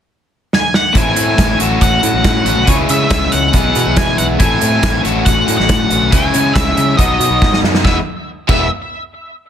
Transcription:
0.53 lead electric guitar G#5, snare
0.74 lead electric guitar F#5, snare
0.95 picked electric bass A1, overdriven electric guitar A2 E3 A3 C4 E4 A4, lead electric guitar G#5, kick, closed hi-hat
1.16 picked electric bass A2, closed hi-hat
1.38 picked electric bass A1, kick, snare, closed hi-hat
1.58 picked electric bass A1, overdriven electric guitar A2 F#3 A3 C#4 F#4 A4, closed hi-hat
1.81 picked electric bass A1, lead electric guitar F#5, kick, closed hi-hat
2.03 picked electric bass A2, closed hi-hat
2.14 picked electric bass A1
2.24 picked electric bass A2, kick, snare, closed hi-hat
2.45 picked electric bass A1, overdriven electric guitar A2 F#3 A3 C#4 F#4, closed hi-hat
2.57 picked electric bass B1
2.67 picked electric bass C#2, overdriven electric guitar C#3 E3 G#3 C#4 E4 G#4, lead electric guitar C#5, kick, closed hi-hat
2.89 picked electric bass C#3, lead electric guitar E5, closed hi-hat
3.10 picked electric bass C#2, lead electric guitar E5, kick, snare, closed hi-hat
3.32 picked electric bass C#2, lead electric guitar F#5, closed hi-hat
3.53 picked electric bass B1, overdriven electric guitar B2 E3 G#3 B3 E4 G#4, kick, closed hi-hat
3.75 picked electric bass B2, closed hi-hat
3.86 picked electric bass B1
3.97 picked electric bass B2, lead electric guitar G#5, kick, snare, closed hi-hat
4.18 picked electric bass B1, lead electric guitar F#5, closed hi-hat
4.29 picked electric bass B1
4.39 picked electric bass A1, overdriven electric guitar A2 E3 A3 C4 E4 A4, lead electric guitar G#5, kick, closed hi-hat
4.61 picked electric bass A2, closed hi-hat
4.83 picked electric bass A1, kick, snare, closed hi-hat
5.04 picked electric bass A1, overdriven electric guitar A2 F#3 A3 C#4 F#4 A4, closed hi-hat
5.25 picked electric bass A1, lead electric guitar F#5, kick, closed hi-hat
5.48 picked electric bass A2, closed hi-hat
5.58 picked electric bass A1, lead electric guitar F#5, snare
5.69 picked electric bass A2, kick, snare, closed hi-hat
5.89 picked electric bass A1, overdriven electric guitar A2 F#3 A3 C#4 F#4, closed hi-hat
6.02 picked electric bass B1
6.11 picked electric bass C#2, overdriven electric guitar C#3 E3 G#3 C#4 E4 G#4, lead electric guitar G#5, kick, closed hi-hat
6.34 picked electric bass C#3, closed hi-hat
6.53 picked electric bass C#2, lead electric guitar E5, kick, snare, closed hi-hat
6.77 picked electric bass C#3, closed hi-hat
6.97 picked electric bass B1, overdriven electric guitar B2 F#3 B3 D#4 F#4, lead electric guitar D#5, kick, closed hi-hat
7.20 picked electric bass B2, closed hi-hat
7.30 picked electric bass B1
7.42 picked electric bass G#2, kick, snare
7.53 snare
7.63 picked electric bass F#2, snare
7.75 snare
7.84 picked electric bass E1, overdriven electric guitar E2 B2 E3 G#3 B3 E4, lead electric guitar E5, kick, snare
8.48 picked electric bass E1, overdriven electric guitar E2 B2 E3 G#3 B3 E4, lead electric guitar E5, kick, crash

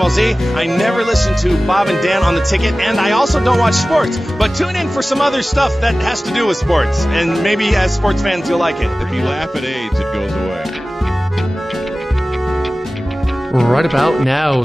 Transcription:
0.03 upright bass B1, accordion F#4 B4, kick, ride
0.39 steel-string acoustic guitar F#3 B3 C#4 F#4 B4, ride
0.57 accordion B4 D#5
0.67 accordion C#5 F5
0.75 steel-string acoustic guitar F#3 B3 C#4 F#4 B4, accordion C#5 F#5, snare, ride
0.93 accordion C#5 F5
1.13 upright bass G#1, accordion C5 D#5, kick, ride
1.33 ride
1.49 steel-string acoustic guitar G#3 C4 D#4 F#4 G#4, ride
1.68 accordion G#4 C5
1.77 accordion A#4 C#5
1.86 steel-string acoustic guitar G#3 C4 D#4 F#4 G#4, accordion C5 D#5, snare, ride
2.05 accordion A#4 C#5
2.22 upright bass C#2, kick, ride
2.50 accordion G#4 B4
2.58 steel-string acoustic guitar G#3 A#3 C#4 F4 G#4, accordion G#4 B4, ride
2.76 accordion A#4 C#5
2.94 steel-string acoustic guitar G#3 A#3 C#4 F4 G#4, accordion F4 A#4, snare, ride
3.24 accordion F4 G#4
3.29 upright bass F#2, accordion A#4, kick, snare
3.34 accordion F#4
3.54 high tom
3.66 steel-string acoustic guitar F#3 A#3 C#4 F#4 A#4, high tom
3.79 mid tom
4.02 steel-string acoustic guitar F#3 A#3 C#4 F#4 A#4, mid tom
4.16 floor tom
4.25 accordion D#4 F#4, floor tom
4.41 upright bass F#2, accordion C#4 G#4, kick, crash
4.73 accordion G#4 B4
4.78 steel-string acoustic guitar A3 C#4 F#4 G#4, accordion F#4, closed hi-hat
4.83 accordion A4
5.02 accordion A4 C#5
5.15 steel-string acoustic guitar A3 C#4 F#4 G#4, accordion G#4 B4, snare, closed hi-hat
5.45 accordion F#4 A4
5.52 upright bass C#2, accordion A4 C#5, kick, closed hi-hat
5.82 accordion G#4 B4
5.89 steel-string acoustic guitar A3 C#4 F#4 G#4, accordion F#4 A4, closed hi-hat
6.10 accordion F4 G#4
6.25 steel-string acoustic guitar A3 C#4 F#4 G#4, accordion C#4, snare, closed hi-hat
6.30 accordion F#4
6.46 accordion B4 D5
6.61 upright bass C#2, accordion G#4, kick, closed hi-hat
6.65 accordion C#5
6.97 steel-string acoustic guitar G#3 C#4 F4 G#4, accordion G#4 B4, closed hi-hat
7.27 accordion A4 C#5
7.34 steel-string acoustic guitar G#3 C#4 F4 G#4, accordion G#4 C#5, snare, closed hi-hat
7.54 accordion F#4 A4
7.70 upright bass G#1, accordion F4 G#4, kick, closed hi-hat
7.98 accordion F4 G#4
8.05 steel-string acoustic guitar G#3 C#4 F4 G#4, accordion C#4 F4, closed hi-hat
8.36 accordion D4 F#4
8.42 steel-string acoustic guitar G#3 C#4 F4 G#4, accordion C#4 F4, snare, closed hi-hat
8.63 accordion F4 G#4
8.81 upright bass F#2, accordion F#4 A4, kick, closed hi-hat
9.09 accordion G#4 B4
9.18 steel-string acoustic guitar A3 C#4 F#4 A4, accordion F#4 A4, closed hi-hat
9.39 accordion A4 C#5
9.55 steel-string acoustic guitar A3 C#4 F#4 A4, snare, closed hi-hat
9.72 accordion G#4 B4
9.92 upright bass C#2, accordion A4 C#5, kick, closed hi-hat
10.20 accordion B4 D5
10.28 steel-string acoustic guitar A3 C#4 F#4 A4, accordion A4 C#5, closed hi-hat
10.48 accordion C#5 F5
10.64 steel-string acoustic guitar A3 C#4 F#4 A4, snare, closed hi-hat
10.83 accordion F4 G#4
11.01 upright bass F#2, accordion F#4 A4, kick, closed hi-hat
11.31 accordion G#4 B4
11.37 steel-string acoustic guitar A3 C#4 F#4 A4, accordion F#4 A4, closed hi-hat
11.55 accordion A4 C#5
11.72 steel-string acoustic guitar A3 C#4 F#4 A4, snare, closed hi-hat
11.94 accordion G#4 B4
12.10 upright bass C#2, accordion F#4 A4, kick, closed hi-hat
12.47 steel-string acoustic guitar A3 C#4 F#4 A4, closed hi-hat
12.85 upright bass G#2, steel-string acoustic guitar A3 C#4 F#4 A4, snare, closed hi-hat
13.05 upright bass F#2, accordion C#4 F4
13.23 accordion C#4 F#4, kick, closed hi-hat
13.52 accordion F#4 A4
13.59 steel-string acoustic guitar G#3 A3 C#4 F#4 G#4, accordion C#4 G#4, closed hi-hat
13.81 accordion G#4 B4
13.97 steel-string acoustic guitar G#3 A3 C#4 F#4 G#4, accordion F#4 A4, snare, closed hi-hat

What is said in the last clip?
Ball Z. I never listen to Bob and Dan on the ticket, and I also don't watch sports. But tune in for some other stuff that has to do with sports, and maybe as sports fans you'll like it. If you laugh at AIDS, it goes away. Right about now,